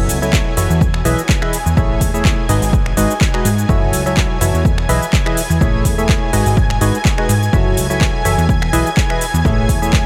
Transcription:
Already playing: F#1 F#3 E4 F#4 A4 C#5 E5 G#5
0.09 C#2, open hi-hat, cabasa
0.22 F#3 E4 F#4 A4 C#5 E5, cabasa
0.33 kick, clap, cabasa
0.57 F#1 E3 E4 F#4 A4 C#5 E5, open hi-hat, cabasa
0.70 E2, cabasa
0.81 kick, cabasa
0.94 finger snap
1.05 B1 E3 E4 G#4 B4 D#5 E5, open hi-hat, cabasa
1.19 cabasa
1.29 kick, clap, cabasa
1.42 E3 E4 G#4 B4 D#5 E5, finger snap
1.53 open hi-hat, cabasa
1.66 E2, cabasa
1.77 A1 A3 E4 G#4 A4 C#5 E5, kick, cabasa
2.01 E2, kick, open hi-hat, cabasa
2.14 A3 E4 G#4 A4 C#5 E5, cabasa
2.25 kick, clap, cabasa
2.49 G#1 G#3 D#4 F#4 G#4 B4 D#5, open hi-hat, cabasa
2.62 G#1, open hi-hat, cabasa
2.73 kick, cabasa
2.86 finger snap
2.97 G#1 G#3 D#4 F#4 G#4 B4 D#5, open hi-hat, cabasa
3.11 cabasa
3.21 kick, clap, cabasa
3.34 G#3 D#4 F#4 G#4 B4 D#5, finger snap
3.45 G#2, open hi-hat, cabasa
3.59 cabasa
3.69 F#1 F#3 E4 F#4 A4 C#5 E5, kick, cabasa
3.93 C#2, open hi-hat, cabasa
4.06 F#3 E4 F#4 A4 C#5 E5, cabasa
4.17 kick, clap, cabasa
4.41 F#1 E3 E4 F#4 A4 C#5 E5, open hi-hat, cabasa
4.54 E2, cabasa
4.65 kick, cabasa
4.78 finger snap
4.89 B1 E3 E4 G#4 B4 D#5 E5, open hi-hat, cabasa
5.03 cabasa
5.13 kick, clap, cabasa
5.26 E3 E4 G#4 B4 D#5 E5, finger snap
5.37 open hi-hat, cabasa
5.50 E2, cabasa
5.61 A1 A3 E4 G#4 A4 C#5 E5, kick, cabasa
5.85 E2, kick, open hi-hat, cabasa
5.98 A3 E4 G#4 A4 C#5 E5, cabasa
6.09 kick, clap, cabasa
6.33 G#1 G#3 D#4 F#4 G#4 B4 D#5, open hi-hat, cabasa
6.46 G#1, open hi-hat, cabasa
6.57 kick, cabasa
6.70 finger snap
6.81 G#1 G#3 D#4 F#4 G#4 B4 D#5, open hi-hat, cabasa
6.95 cabasa
7.05 kick, clap, cabasa
7.18 G#3 D#4 F#4 G#4 B4 D#5, finger snap
7.29 G#2, open hi-hat, cabasa
7.43 cabasa
7.53 F#1 F#3 E4 F#4 A4 C#5 E5, kick, cabasa
7.77 C#2, open hi-hat, cabasa
7.90 F#3 E4 F#4 A4 C#5 E5, cabasa
8.01 kick, clap, cabasa
8.25 F#1 E3 E4 F#4 A4 C#5 E5, open hi-hat, cabasa
8.38 E2, cabasa
8.49 kick, cabasa
8.62 finger snap
8.73 B1 E3 E4 G#4 B4 D#5 E5, open hi-hat, cabasa
8.87 cabasa
8.97 kick, clap, cabasa
9.10 E3 E4 G#4 B4 D#5 E5, finger snap
9.21 open hi-hat, cabasa
9.34 E2, cabasa
9.45 A1 A3 E4 G#4 A4 C#5 E5, kick, cabasa
9.69 E2, kick, open hi-hat, cabasa
9.82 A3 E4 G#4 A4 C#5 E5, cabasa
9.93 kick, clap, cabasa

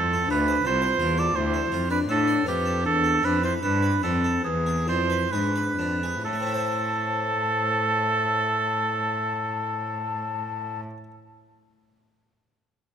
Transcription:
Already playing: F2 C4 A4
0.13 A4
0.28 D2 D4 F4 B4
0.48 C5
0.64 C2 F4 A4 C5
0.82 C5
1.00 E2 F4
1.17 F4 A4 D5
1.35 D2 E4 C5
1.54 A4
1.72 F2 F4
1.89 D4 B4 D5
2.08 A2 D4 A4
2.28 D5
2.46 F2 F4 G4 B4
2.66 A4
2.84 E2 D4 A4
3.04 A4
3.23 F2 D4 B4
3.42 E4 B4 C5
3.62 G2 D4 A4 B4
3.82 B4
4.03 F2 C4 D4 A4
4.24 A4
4.44 E2 G#4 B4
4.66 G#4
4.87 F2 D4 E4 C5
5.10 B4
5.32 G#2 D#4 G#4 B4
5.37 D4
5.56 B4
5.78 F2 D4
6.03 G#4
6.25 A2 A4 A5
6.33 A3
6.40 C4
6.47 E4
6.54 C5

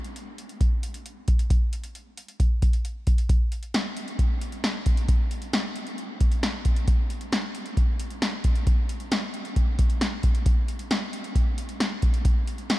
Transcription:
0.04 closed hi-hat
0.16 closed hi-hat
0.38 closed hi-hat
0.49 closed hi-hat
0.61 kick, closed hi-hat
0.83 closed hi-hat
0.94 closed hi-hat
1.06 closed hi-hat
1.28 kick, closed hi-hat
1.39 closed hi-hat
1.50 kick, closed hi-hat
1.73 closed hi-hat
1.84 closed hi-hat
1.95 closed hi-hat
2.17 closed hi-hat
2.28 closed hi-hat
2.40 kick, closed hi-hat
2.62 kick, closed hi-hat
2.73 closed hi-hat
2.85 closed hi-hat
3.07 kick, closed hi-hat
3.18 closed hi-hat
3.29 kick, closed hi-hat
3.52 closed hi-hat
3.63 closed hi-hat
3.74 snare, closed hi-hat
3.97 closed hi-hat
4.08 closed hi-hat
4.19 kick, closed hi-hat
4.41 closed hi-hat
4.52 closed hi-hat
4.64 snare, closed hi-hat
4.86 kick, closed hi-hat
4.97 closed hi-hat
5.08 kick, closed hi-hat
5.31 closed hi-hat
5.42 closed hi-hat
5.53 snare, closed hi-hat
5.76 closed hi-hat
5.87 closed hi-hat
5.98 closed hi-hat
6.21 kick, closed hi-hat
6.32 closed hi-hat
6.43 snare, closed hi-hat
6.65 kick, closed hi-hat
6.76 closed hi-hat
6.88 kick, closed hi-hat
7.10 closed hi-hat
7.21 closed hi-hat
7.32 snare, closed hi-hat
7.55 closed hi-hat
7.66 closed hi-hat
7.77 kick, closed hi-hat
8.00 closed hi-hat
8.10 closed hi-hat
8.22 snare, closed hi-hat
8.44 kick, closed hi-hat
8.55 closed hi-hat
8.67 kick, closed hi-hat
8.89 closed hi-hat
9.00 closed hi-hat
9.11 snare, closed hi-hat
9.34 closed hi-hat
9.45 closed hi-hat
9.56 kick, closed hi-hat
9.79 kick, closed hi-hat
9.90 closed hi-hat
10.01 snare, closed hi-hat
10.23 kick, closed hi-hat
10.35 closed hi-hat
10.46 kick, closed hi-hat
10.68 closed hi-hat
10.79 closed hi-hat
10.91 snare, closed hi-hat
11.13 closed hi-hat
11.24 closed hi-hat
11.35 kick, closed hi-hat
11.58 closed hi-hat
11.69 closed hi-hat
11.80 snare, closed hi-hat
12.02 kick, closed hi-hat
12.14 closed hi-hat
12.25 kick, closed hi-hat
12.47 closed hi-hat
12.58 closed hi-hat
12.70 snare, closed hi-hat

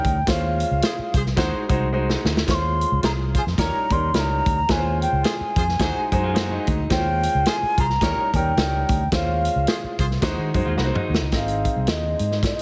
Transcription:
Already playing: G3 C#4 D#4 A#4 G5
0.04 D2, kick, closed hi-hat
0.27 D#2 G#3 C#4 F4 C5 F5, kick, snare, closed hi-hat
0.60 closed hi-hat
0.71 C#2
0.82 F4 G#4 C5, snare, closed hi-hat
0.99 muted fingered electric bass stroke
1.14 C2 F4 G#4 C5, kick, closed hi-hat
1.26 snare
1.37 D#2 G#3 D#4 F#4 G#4 C5, kick, snare, closed hi-hat
1.54 muted fingered electric bass stroke
1.69 C2 G#3 D#4 F#4 C5, kick, closed hi-hat
1.93 G#3 D#4 F#4 C5
2.10 snare
2.24 D2, snare
2.37 snare
2.47 D#2 G#3 C#4 F4 C5 C#6, kick, snare, closed hi-hat
2.54 C6
2.81 closed hi-hat
2.92 C#2
3.03 C2 F4 G#4 C5 A#5, snare, closed hi-hat
3.35 F4 G#4 C5 G#5, kick, closed hi-hat
3.47 F2, snare
3.58 D#2 G3 C#4 D#4 G4 A#4 C#5 A#5, kick, snare, closed hi-hat
3.74 muted fingered electric bass stroke
3.90 D#2 G3 C#4 D#4 A#4 C6, kick, closed hi-hat
4.13 C#2 G3 C#4 D#4 A#4 B5, snare, closed hi-hat
4.20 A#5
4.46 D2, kick, closed hi-hat
4.69 D#2 G#3 C#4 F4 B4 G#5, kick, snare, closed hi-hat
4.77 C5
5.02 G5, closed hi-hat
5.12 C#2
5.24 F4 G#4 C5 G#5, snare, closed hi-hat
5.41 muted fingered electric bass stroke
5.56 F2 F4 G#4 C5, kick, closed hi-hat
5.69 snare
5.79 D#2 G#3 D#4 F#4 G#4 C5, kick, snare, closed hi-hat
5.96 muted fingered electric bass stroke
6.12 F#2 G#3 D#4 F#4 C5, kick, closed hi-hat
6.24 G#3 F4
6.34 G#3 A#3 D#4 F#4 C5, snare, closed hi-hat
6.52 F#3 D#4
6.67 D2, kick, closed hi-hat
6.90 D#2 G#3 C#4 E4 C5 G5, kick, snare, closed hi-hat
6.97 F4
7.23 closed hi-hat
7.35 C#2
7.46 F4 G#4 C5 G#5, snare, closed hi-hat
7.63 muted fingered electric bass stroke
7.78 C2 F4 G#4 C5 A#5, kick, closed hi-hat
7.90 snare
8.01 D#2 G3 C#4 D#4 G4 A#4 C#5, kick, snare, closed hi-hat
8.18 muted fingered electric bass stroke
8.34 D#2 G3 C#4 D#4 A#4 G5, kick, closed hi-hat
8.56 C#2 G3 C#4 D#4 A#4, snare, closed hi-hat
8.89 D2, kick, closed hi-hat
9.12 D#2 G#3 C#4 F4 C5 F5, kick, snare, closed hi-hat
9.45 closed hi-hat
9.56 C#2
9.67 F4 G#4 C5, snare, closed hi-hat
9.84 muted fingered electric bass stroke
9.99 C2 F4 G#4 C5, kick, closed hi-hat
10.11 snare
10.22 D#2 G#3 D#4 F#4 G#4 C5, kick, snare, closed hi-hat
10.38 D#3
10.54 F#2 G#3 D#4 F#4 C5, kick, closed hi-hat
10.66 D#2 G#3 F4
10.77 C2 G#3 A#3 D#4 F#4 B4, snare
10.85 C5
10.94 F#3 D#4, mid tom
11.09 D#2
11.14 snare
11.21 C#2
11.32 G#1 C4 D#4 G#4 C5 D#5, kick, snare, closed hi-hat
11.36 F5
11.48 closed hi-hat
11.65 kick, closed hi-hat
11.76 C2
11.87 D#2 D#5, snare, closed hi-hat
12.19 G#2, closed hi-hat
12.32 snare
12.43 D#5, kick, snare, closed hi-hat

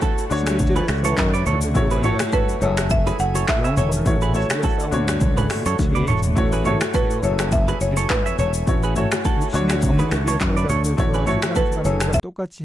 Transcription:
Already playing: A3 E4 F#4 C5 C#5
0.01 F#4 A4, kick, high bongo, shaker
0.18 shaker
0.30 D2 D3 D4 F#4 C#5, shaker
0.47 finger snap, cross-stick, shaker
0.59 kick, low conga, shaker
0.76 G#4 B4, high bongo, low bongo, shaker
0.88 C#2, finger snap, cross-stick, shaker
1.04 A4 C#5, low bongo, shaker
1.17 F#2, kick, clap, high bongo, shaker
1.34 B4 D5, shaker
1.46 D2 A4 C#5, low conga, shaker
1.61 shaker
1.74 A1 A3 E4 F#4 C#5, kick, low conga, shaker
1.91 G#4 B4, shaker
2.03 A3 E4 F#4 A4 C#5, mid tom, high bongo, shaker
2.19 finger snap, cross-stick, low bongo, shaker
2.32 F#4 A4 B4, kick, high bongo, shaker
2.49 shaker
2.60 F#1 F#3 A3 E4 G#4 A4 C#5 G#5, shaker
2.77 finger snap, cross-stick, shaker
2.90 E5, kick, low conga, shaker
3.07 G#4 B4, high bongo, low bongo, shaker
3.19 F#1 F#5, shaker
3.35 A4 C#5, low bongo, shaker
3.48 E5, finger snap, kick, cross-stick, clap, high bongo, shaker
3.64 C#5 E5, shaker
3.77 E1 A4 C#5, low conga, shaker
3.92 shaker
4.05 A1 A3 E4 F#4 C#5, kick, low conga, shaker
4.21 G#4 B4, shaker
4.33 A3 E4 F#4 A4 C#5, shaker
4.50 finger snap, cross-stick, low bongo, shaker
4.63 F#4 A4, kick, high bongo, shaker
4.80 shaker
4.91 D2 D3 D4 F#4 C#5, shaker
5.08 finger snap, cross-stick, shaker
5.21 C#2, kick, low conga, shaker
5.37 G#4 B4, mid tom, high bongo, low bongo, shaker
5.50 finger snap, cross-stick, open hi-hat, shaker
5.66 F#2 A4 C#5, low bongo, shaker
5.79 D2, kick, high tom, high bongo, shaker
5.95 B4 D5, mid tom, shaker
6.08 E1 A4 C#5, mid tom, low conga, shaker
6.23 floor tom, shaker
6.35 A1 A3 E4 F#4 C#5, kick, low conga, shaker
6.52 G#4 B4, shaker
6.64 A3 E4 F#4 A4 C#5, mid tom, high bongo, shaker
6.81 finger snap, cross-stick, low bongo, shaker
6.94 F#4 A4 B4, kick, high bongo, shaker
7.11 shaker
7.22 F#1 F#3 A3 E4 G#4 A4 C#5 G#5, shaker
7.39 finger snap, cross-stick, shaker
7.52 E5, kick, low conga, shaker
7.68 G#4 B4, high bongo, low bongo, shaker
7.81 F#1 C#5, shaker
7.96 A4 C#5, low bongo, shaker
8.09 B4, finger snap, kick, cross-stick, clap, high bongo, shaker
8.26 C#5 E5, shaker
8.38 E1 A4 C#5, low conga, shaker
8.54 shaker
8.66 A1 A3 C#4 E4 F#4 C#5, kick, low conga, shaker
8.83 G#4 B4, shaker
8.95 A3 E4 F#4 A4 C#5, mid tom, high bongo, shaker
9.12 finger snap, cross-stick, low bongo, shaker
9.25 F#4 A4, kick, high bongo, shaker
9.41 shaker
9.53 D2 D3 D4 F#4 C#5, shaker
9.70 finger snap, cross-stick, shaker
9.82 kick, low conga, shaker
9.99 G#4 B4, high bongo, low bongo, shaker
10.11 C#2, finger snap, cross-stick, shaker
10.27 A4 C#5, low bongo, shaker
10.40 F#2, kick, clap, high bongo, shaker
10.57 B4 D5, shaker
10.69 D2 A4 C#5, low conga, shaker
10.84 shaker
10.97 A1 A3 E4 F#4 C#5, kick, low conga, shaker
11.14 G#4 B4, shaker
11.26 A3 E4 F#4 A4 C#5, mid tom, high bongo, shaker
11.42 finger snap, cross-stick, low bongo, shaker
11.55 F#4 A4 B4, kick, high bongo, shaker
11.72 shaker
11.84 F#1 F#3 A3 E4 G#4 A4 C#5 G#5, shaker
12.00 finger snap, cross-stick, shaker
12.13 E5, kick, low conga, shaker

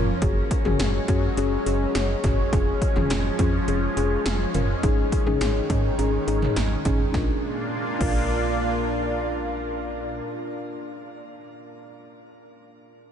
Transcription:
Already playing: F1 F3 A#3 C#4
0.22 F#1 F#3 G#3 C#4 F#4 G#4, kick, closed hi-hat
0.51 kick, closed hi-hat
0.65 F#1 C#4 F#4 G#4, mid tom
0.79 F#1, snare, closed hi-hat
1.08 F#2 C#4 F#4 G#4, kick, closed hi-hat
1.37 F#1 C#4 F#4 G#4, closed hi-hat
1.66 F#1 C#4 F#4 G#4, closed hi-hat
1.95 F#1, snare, closed hi-hat
2.24 F#1 C#4 F#4 G#4, kick, closed hi-hat, mid tom
2.52 F1 F3 C#4 F4 G#4, kick, closed hi-hat
2.82 kick, closed hi-hat
2.96 F1 C#4 F4 G#4, mid tom
3.10 F1, snare, closed hi-hat
3.39 F2 C#4 F4 G#4, kick, closed hi-hat
3.68 F1 C#4 F4 G#4, closed hi-hat
3.97 F1 C#4 F4 G#4, closed hi-hat
4.26 F1, snare, closed hi-hat
4.54 F#1 C#4 F4 A#4, closed hi-hat, mid tom
4.83 G#1 D#3 C#4 D#4 G#4, kick, closed hi-hat
5.12 kick, closed hi-hat
5.26 G#1 C#4 D#4 G#4, mid tom
5.41 G#1, snare, closed hi-hat
5.70 G#2 C#4 D#4 G#4, kick, closed hi-hat
5.98 G#1 C#4 D#4 G#4, closed hi-hat
6.27 G#1 C#4 D#4 G#4, closed hi-hat
6.42 mid tom
6.56 G#1, snare, closed hi-hat
6.85 G#1 C#4 D#4 G#4, kick, closed hi-hat, mid tom
7.12 A#1 A#2 A#3 D4 F4 A#4, kick, snare
7.99 A#1 D4 F4 A#4, kick, crash

